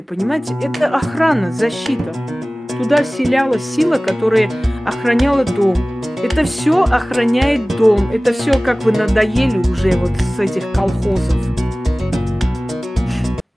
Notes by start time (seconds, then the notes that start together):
0.19 A#2, shaker
0.47 B2, shaker
0.61 shaker
0.74 D#3, finger snap, shaker
0.89 F#3
1.02 A#2, low conga, shaker
1.16 shaker
1.30 B2, shaker
1.59 D#3, shaker
1.72 F#3, shaker
1.86 A#2, finger snap, shaker
1.99 low conga
2.14 B2, shaker
2.28 D#3, shaker
2.42 A#2, shaker
2.69 B2, shaker
2.83 shaker
2.97 D#3, finger snap, shaker
3.12 F#3
3.25 A#2, low conga, shaker
3.39 shaker
3.53 B2, shaker
3.80 D#3, shaker
3.94 F#3, shaker
4.08 A#2, finger snap, shaker
4.36 B2, shaker
4.50 D#3, shaker
4.64 A#2, kick, shaker
4.91 B2, shaker
5.05 shaker
5.19 D#3, finger snap, kick, shaker
5.33 F#3
5.47 A#2, low conga, shaker
5.61 shaker
5.75 B2, kick, shaker
6.02 D#3, shaker
6.17 F#3, shaker
6.30 A#2, finger snap, kick, shaker
6.44 low conga
6.58 B2, shaker
6.72 D#3, shaker
6.86 A#2, kick, shaker
7.14 B2, shaker
7.28 shaker
7.41 D#3, finger snap, kick, shaker
7.56 F#3
7.70 A#2, low conga, shaker
7.84 shaker
7.97 B2, kick, shaker
8.25 A#3, shaker
8.39 A#2, shaker
8.53 A#2, finger snap, kick, shaker
8.67 A#2
8.80 B2, shaker
8.94 D#3, shaker
9.08 A#2, kick, open hi-hat, shaker
9.21 open hi-hat
9.35 B1 B2, shaker
9.50 shaker
9.64 D#3, kick, open hi-hat, shaker
9.77 F#1 F#3, open hi-hat
9.91 A#2, low conga, shaker
10.05 open hi-hat, shaker
10.19 B1 B2, finger snap, kick, open hi-hat, shaker
10.33 open hi-hat
10.47 D#3, shaker
10.61 F#3, shaker
10.74 B1 A#2, kick, open hi-hat, shaker
10.88 open hi-hat, low conga
11.02 B2, shaker
11.16 B1 D#3, open hi-hat, shaker
11.29 A#2, kick, open hi-hat, shaker
11.43 open hi-hat
11.57 B1 B2, shaker
11.71 shaker
11.85 D#3, kick, open hi-hat, shaker
11.99 F#1 F#3, open hi-hat
12.13 A#2, low conga, shaker
12.27 open hi-hat, shaker
12.41 B1 B2, finger snap, kick, open hi-hat, shaker
12.55 open hi-hat
12.69 D#3, shaker
12.83 F#3, shaker
12.96 B1 A#2, kick, open hi-hat, shaker
13.11 open hi-hat
13.24 B2, shaker